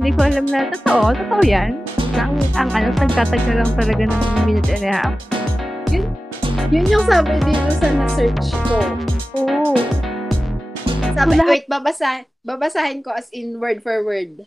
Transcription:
Already playing: D#2
0.19 kick, snare, closed hi-hat
0.31 closed hi-hat
0.47 closed hi-hat
0.59 A#3 C#4 D#4 F#4
0.74 closed hi-hat
0.86 A#3 C#4 D#4 F#4, snare, closed hi-hat
1.02 kick, closed hi-hat
1.14 G#3 B3 D#4 F#4
1.42 E1, kick, closed hi-hat
1.86 snare
1.98 G#1, snare, closed hi-hat
2.14 G#3 B3 D#4 F#4, closed hi-hat
2.41 kick, snare, closed hi-hat
2.53 B1 F#4, closed hi-hat
2.69 F#4, closed hi-hat
2.81 G#3 B3 D#4 F#4
2.97 E2 C#4, kick, closed hi-hat
3.09 G#3 B3 C#4 D#4 F#4, snare, closed hi-hat
3.25 closed hi-hat
3.37 G#1 G#3 B3 D#4 F#4, snare
3.65 closed hi-hat
3.81 closed hi-hat
3.93 B1
4.08 E1 A#3, snare
4.21 snare, closed hi-hat
4.36 E2 G#3 B3 D#4 F#4, closed hi-hat
4.64 kick, snare, closed hi-hat
4.76 closed hi-hat
4.92 closed hi-hat
5.04 G#3 B3 D#4 F#4, kick
5.20 closed hi-hat
5.31 G#3 B3 D#4 F#4, snare, closed hi-hat
5.47 kick, closed hi-hat
5.59 A#3 C#4 D#4 F#4
5.87 D#1, kick, closed hi-hat
6.31 snare
6.42 F#1, snare, closed hi-hat
6.58 A#3 C#4 D#4 F#4, closed hi-hat
6.86 kick, snare, closed hi-hat
6.98 C#2 F#4, closed hi-hat
7.14 F#4, closed hi-hat
7.26 A#3 C#4 D#4 F#4
7.41 D#2 C#4, kick, closed hi-hat
7.53 A#3 C#4 D#4 F#4, snare, closed hi-hat
7.70 closed hi-hat
7.81 G#1 A#3 C#4 D#4 F#4, snare
7.97 A#3
8.08 closed hi-hat
8.37 C#2
8.53 D#1 A#3, snare
8.65 snare, closed hi-hat
8.80 D#2 A#3 C#4 D#4 F#4, closed hi-hat
9.08 kick, closed hi-hat
9.19 closed hi-hat
9.36 closed hi-hat
9.48 A#3 C#4 D#4 F#4
9.65 closed hi-hat
9.75 A#3 C#4 D#4 F#4, snare, closed hi-hat
9.91 kick, closed hi-hat
10.03 G#3 B3 D#4 F#4
10.31 E1, kick, closed hi-hat
10.75 snare
10.86 G#1, snare, closed hi-hat
11.02 G#3 B3 D#4 F#4, closed hi-hat
11.30 kick, snare, closed hi-hat

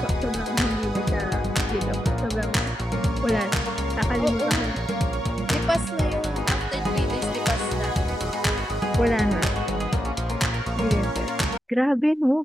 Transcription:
Already playing: B4 F#5 G#5 D#6
0.09 D#1 G#2 B3 D#4 F#4 G#4, kick, closed hi-hat
0.22 closed hi-hat
0.34 D#1, closed hi-hat
0.46 G#2 B3 D#4 F#4 G#4, closed hi-hat
0.58 G#1, kick, clap, closed hi-hat
0.71 closed hi-hat
0.83 G#1, closed hi-hat
0.95 G#2 B3 D#4 F#4 G#4, closed hi-hat, high conga
1.07 G#1, kick, closed hi-hat
1.20 closed hi-hat
1.32 G#1 G#2 B3 D#4 F#4 G#4, kick, closed hi-hat
1.44 closed hi-hat, high conga
1.57 G#1, kick, clap, closed hi-hat
1.69 G#2 B3 D#4 F#4 G#4, closed hi-hat
1.81 G#1, closed hi-hat, high conga
1.94 closed hi-hat
2.06 A#1 A#2 A#3 C#4 F4 A#4 C#5 F5 C#6, kick, closed hi-hat
2.18 closed hi-hat
2.30 A#1, closed hi-hat
2.43 A#2 A#3 C#4 F4 A#4, closed hi-hat
2.55 A#1, kick, clap, closed hi-hat
2.67 closed hi-hat
2.80 A#1, closed hi-hat
2.92 A#2 A#3 C#4 F4 A#4, closed hi-hat, high conga
3.04 A#1, kick, closed hi-hat
3.17 closed hi-hat
3.29 A#1 A#2 A#3 C#4 F4 A#4, closed hi-hat
3.41 closed hi-hat
3.53 C#2, kick, clap, closed hi-hat, high conga
3.66 A#2 A#3 C#4 F4 A#4, closed hi-hat
3.78 C#2, closed hi-hat
3.90 closed hi-hat
4.02 F1 A#2 A#3 C#4 F4 A#4, kick, closed hi-hat
4.15 closed hi-hat
4.27 F1, closed hi-hat
4.39 A#2 A#3 C#4 F4 A#4, closed hi-hat
4.52 A#1, kick, clap, closed hi-hat
4.64 closed hi-hat
4.76 A#1, closed hi-hat
4.89 A#2 A#3 C#4 F4 A#4, closed hi-hat, high conga
5.01 A#1, kick, closed hi-hat
5.13 closed hi-hat
5.25 A#1, kick, closed hi-hat
5.38 closed hi-hat, high conga
5.50 A#1 A#2 A#3 C#4 F4 A#4, kick, clap, closed hi-hat
5.62 closed hi-hat
5.75 A#1, closed hi-hat, high conga
5.87 closed hi-hat
5.99 G#1 G#2 F#3 B3 D#4 F#4 G#4 D#5 F#5 B5, kick, closed hi-hat
6.12 B3, closed hi-hat
6.24 G#1 F#3, closed hi-hat
6.36 G#2 B3 D#4 F#4 G#4, closed hi-hat
6.48 G#1 F#3, kick, clap, closed hi-hat
6.61 F#4, closed hi-hat
6.73 G#1 F#3, closed hi-hat
6.85 G#2 B3 D#4 F#4 G#4, closed hi-hat, high conga
6.98 G#1 F#3, kick, closed hi-hat
7.10 B3, closed hi-hat
7.22 G#1 G#2 F#3 B3 D#4 F#4 G#4, closed hi-hat
7.34 D#4, closed hi-hat
7.47 B1 F#3, kick, clap, closed hi-hat, high conga
7.59 G#2 B3 D#4 F#4 G#4, closed hi-hat
7.71 B1 F#3, closed hi-hat
7.84 G#4, closed hi-hat
7.96 D#1 G#2 F#3 B3 D#4 F#4 G#4, kick, closed hi-hat
8.08 B3, closed hi-hat
8.21 D#1 F#3, closed hi-hat
8.33 G#2 B3 D#4 F#4 G#4, closed hi-hat
8.45 G#1 F#3, kick, clap, closed hi-hat
8.58 F#4, closed hi-hat
8.70 G#1 F#3, closed hi-hat
8.82 G#2 B3 D#4 F#4 G#4, closed hi-hat, high conga
8.94 G#1 F#3, kick, closed hi-hat
9.07 B3, closed hi-hat
9.19 G#1 G#2 F#3 B3 D#4 F#4 G#4, kick, closed hi-hat
9.31 D#4, closed hi-hat, high conga
9.43 G#1 F#3, kick, clap, closed hi-hat
9.56 G#2 B3 D#4 F#4 G#4, closed hi-hat
9.68 G#1 F#3, closed hi-hat, high conga
9.80 G#4, closed hi-hat
9.93 A#1 A#2 F3 A#3 C#4 F4 A#4 C#5 F5 C#6, kick, closed hi-hat
10.05 C#4, closed hi-hat
10.17 A#1 F3, closed hi-hat
10.29 A#2 A#3 C#4 F4 A#4, closed hi-hat
10.42 A#1 F3, kick, clap, closed hi-hat
10.54 A#4, closed hi-hat
10.66 A#1 F3, closed hi-hat
10.79 A#2 A#3 C#4 F4 A#4 C#5, closed hi-hat, high conga
10.91 A#1 F3, kick, closed hi-hat
11.03 C#4, closed hi-hat
11.16 A#1 A#2 F3 A#3 C#4 F4 A#4, closed hi-hat
11.28 F4, closed hi-hat
11.40 C#2 F3, kick, clap, closed hi-hat, high conga
11.52 A#2 A#3 C#4 F4 A#4, closed hi-hat

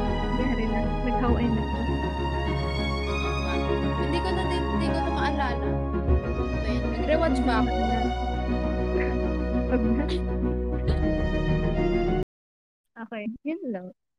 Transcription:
Already playing: D#1 G#3 B3 D#4 D#5
0.07 D#2 A#3 F#4 G#4 B5
0.22 D#2 B3 G#4
0.38 D#2 G#3 B3 G#4
0.67 D#2 B3 D#4 G#4 G#5
0.82 D#2 G#3 B3 G#4
1.12 D#2 B3 G#4
1.27 C#2 C#3 G#3 C#4 F4 C#5 A#5, taiko
1.42 C#3 F3 F#3 D#4
1.57 C#3 G#3 A#3 F4
1.72 C#3 F3 G#3 C#4
1.87 C#3 G#3 F4
2.02 C#3 F3 F#3 D#4
2.17 C#3 F3 G#3 F4
2.32 C#3 G#3 F4
2.47 C#3 F#3 A#3 D#4 C#6
2.62 C#3 F3 G#3 F4
2.77 C#3 G#3 F4
3.07 C#3 G#3 F4 D#6
3.22 C#3 G#3 F4
3.52 C#3 F3 G#3 F4 C#6
3.67 C#3 G#3 F4 A#5
3.82 C#3 F3 F#3 D#4
3.98 C#3 G#3 A#3 F4
4.13 C#3 F3 G#3 C#4
4.28 C#3 G#3 F4
4.43 C#3 F3 F#3 D#4
4.57 C#3 F3 G#3 F4
4.73 C#3 G#3 F4
4.87 C#3 F#3 A#3 D#4 G#5
5.03 C#3 F3 G#3 F4
5.18 C#3 G#3 F4
5.48 C#3 G#3 F4
5.63 C#3 G#3 F4
5.93 C#3 F3 G#3 F4
6.08 B1 B2 F#3 B3 D#4 F#4 B4 D#5, taiko
6.23 B2 A#3 D#4 F4
6.38 B2 B3 F#4 B4
6.53 B2 F#3 D#4 F#4
6.68 B2 B3 F#4
6.83 B2 A#3 D#4 F4
6.97 B2 B3 D#4 F#4 F5
7.13 B2 B3 F#4
7.28 B2 A#3 F4 B4 F#5
7.43 B2 B3 D#4 F#4
7.57 B2 B3 F#4
7.88 B2 B3 F#4
8.02 B2 B3 F#4
8.33 B2 B3 D#4 F#4
8.48 B2 B3 F#4 D#5
8.62 B2 A#3 D#4 F4
8.78 B2 B3 F#4 B4
8.93 B2 F#3 D#4 F#4
9.08 B2 B3 F#4
9.22 B2 A#3 D#4 F4
9.37 B2 B3 D#4 F#4
9.52 B2 B3 F#4
9.67 B2 A#3 F4 B4
9.83 B2 B3 D#4 F#4
9.97 B2 B3 F#4
10.28 B2 B3 F#4
10.42 B2 B3 F#4
10.72 B2 B3 D#4 F#4
10.87 D#1 D#2 D#3 F#3 A#3 D#4 F#4 A#4 D#5, taiko
11.03 D#3 F#3 G#3 F4
11.18 D#2 D#3 A#3 D#4 F#4
11.33 D#3 F#3 A#3 D#4
11.47 D#2 D#3 A#3 F#4
11.63 D#3 F#3 G#3 F4
11.77 D#2 D#3 F#3 A#3 F4 F#4 F5
11.92 D#3 A#3 F#4
12.08 D#2 D#3 G#3 D#4 F4 F#4 F#5

